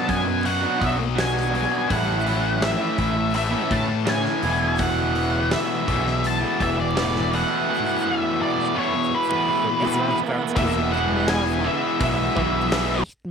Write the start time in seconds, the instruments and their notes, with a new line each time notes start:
Already playing: distorted electric guitar B2 F#3 B3, overdriven electric guitar B2
0.08 picked electric bass F#2, overdriven electric guitar F#3 B3 D4 F#4, lead electric guitar G#5, kick, open hi-hat
0.27 muted overdriven electric guitar stroke
0.44 distorted electric guitar B2 F#3 B3, lead electric guitar F#5, open hi-hat
0.61 overdriven electric guitar B3 D4 F#4
0.80 picked electric bass B1, overdriven electric guitar F#3 B3 D4 F#4, kick, open hi-hat
0.84 lead electric guitar E5
0.99 muted overdriven electric guitar stroke
1.16 overdriven electric guitar B2 F#3 B3 D4 F#4, snare, open hi-hat
1.20 lead electric guitar G#5
1.37 snare
1.53 overdriven electric guitar F#3 B3 D4 F#4, open hi-hat
1.71 overdriven electric guitar B3 D4 F#4
1.89 picked electric bass A1, overdriven electric guitar A2 E3 A3 C#4 E4, lead electric guitar F#5, kick, open hi-hat
2.25 overdriven electric guitar E3 A3 C#4 E4, open hi-hat
2.61 overdriven electric guitar A2 E3 A3 C#4 E4, lead electric guitar E5, snare, open hi-hat
2.98 picked electric bass A1, overdriven electric guitar E3 A3 C#4 E4, kick, open hi-hat
3.17 muted overdriven electric guitar stroke
3.34 distorted electric guitar A2 E3 A3, lead electric guitar E5, open hi-hat
3.51 overdriven electric guitar A3 C#4 E4
3.70 picked electric bass A2, overdriven electric guitar E3 A3 C#4 E4, lead electric guitar A5, kick, open hi-hat
3.88 muted overdriven electric guitar stroke
4.06 overdriven electric guitar A2 E3 A3 C#4 E4, lead electric guitar G#5, snare, open hi-hat
4.25 snare
4.42 picked electric bass E1, overdriven electric guitar E2 B2 E3 A3 B3 E4, open hi-hat
4.60 overdriven electric guitar E3 A3 B3 E4
4.78 overdriven electric guitar E2 B2 E3 A3 B3 E4, lead electric guitar F#5, kick, open hi-hat
5.13 overdriven electric guitar E3 A3 B3 E4, open hi-hat
5.50 overdriven electric guitar E2 B2 E3 A3 B3 E4, lead electric guitar E5, snare, open hi-hat
5.86 picked electric bass B1, distorted electric guitar E2 B2, overdriven electric guitar E3 A3 B3 E4, kick, open hi-hat
6.06 muted overdriven electric guitar stroke, snare
6.24 lead electric guitar A5, open hi-hat
6.41 overdriven electric guitar E3 A3 B3 E4
6.59 picked electric bass E1, overdriven electric guitar E3 A3 B3 E4, lead electric guitar E5, kick, open hi-hat
6.78 lead electric guitar D5, muted overdriven electric guitar stroke
6.95 overdriven electric guitar E2 B2 E3 A3 B3 E4, snare, open hi-hat
7.15 snare
7.32 distorted electric guitar E2 B2, overdriven electric guitar E3 A3 B3 E4, lead electric guitar F#5, open hi-hat
7.50 overdriven electric guitar E3 A3 B3 E4
7.68 overdriven electric guitar E2 B2 E3 A3 B3 E4
8.04 overdriven electric guitar E3 A3 B3 E4, lead electric guitar E5
8.39 overdriven electric guitar E2 B2 E3 A3 B3 E4, lead electric guitar D5
8.75 distorted electric guitar E2 B2, overdriven electric guitar E3 A3 B3 E4, lead electric guitar C#5
8.95 muted overdriven electric guitar stroke
9.15 lead electric guitar B4
9.30 overdriven electric guitar E3 A3 B3 E4
9.47 overdriven electric guitar E3 A3 B3 E4
9.67 muted overdriven electric guitar stroke
9.84 overdriven electric guitar E2 B2 E3 A3 B3 E4
10.20 overdriven electric guitar E3 A3 B3 E4
10.39 overdriven electric guitar E3 A3 B3 E4
10.56 picked electric bass E1, overdriven electric guitar E2 B2 E3 G#3 B3 E4, lead electric guitar E5, kick, open hi-hat
10.92 overdriven electric guitar E2 B2 E3 G#3 B3 E4, lead electric guitar F#5
11.28 overdriven electric guitar E2 B2 E3 G#3 B3 E4, lead electric guitar G#5, snare, open hi-hat
11.64 overdriven electric guitar E2 B2 E3 G#3 B3 E4, lead electric guitar E5
12.00 picked electric bass B1, overdriven electric guitar E2 B2 E3 G#3 B3 E4, lead electric guitar E5, kick, open hi-hat
12.37 picked electric bass B1, overdriven electric guitar E2 B2 E3 G#3 B3 E4, kick
12.72 overdriven electric guitar E2 B2 E3 G#3 B3 E4, snare, open hi-hat